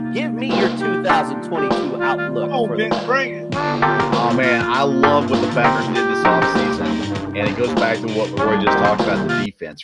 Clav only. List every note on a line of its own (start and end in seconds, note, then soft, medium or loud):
0.00 1.07 C4 medium
0.00 1.06 D#4 medium
0.00 1.07 G4 medium
0.00 1.06 A#4 medium
1.09 3.49 D4 medium
1.09 3.49 D#4 medium
1.09 3.49 F4 medium
1.09 3.49 G4 medium
1.09 3.49 A4 medium
3.82 3.97 A#3 medium
3.82 3.97 F4 medium
3.82 3.97 G4 medium
3.82 3.97 A4 medium
4.00 4.11 A#3 medium
4.00 4.11 F4 medium
4.00 4.11 G4 medium
4.00 4.11 A#4 medium
5.03 5.18 A#3 medium
5.03 5.19 F4 medium
5.03 5.18 G4 medium
5.03 5.18 A4 loud
5.64 6.22 C4 medium
5.64 6.22 D#4 medium
5.64 6.22 G4 medium
5.64 6.22 A#4 medium
6.25 6.40 C4 medium
6.25 6.40 D#4 medium
6.25 6.40 G4 medium
6.25 6.40 A#4 loud
6.42 6.53 C4 medium
6.42 6.53 D#4 medium
6.42 6.53 G4 medium
6.42 6.53 A#4 loud
8.67 8.82 C4 medium
8.67 8.82 D#4 medium
8.67 8.82 G4 medium
8.67 8.82 A#4 medium
8.85 8.96 C4 medium
8.85 8.96 D#4 medium
8.85 8.96 G4 medium
8.85 8.96 C5 medium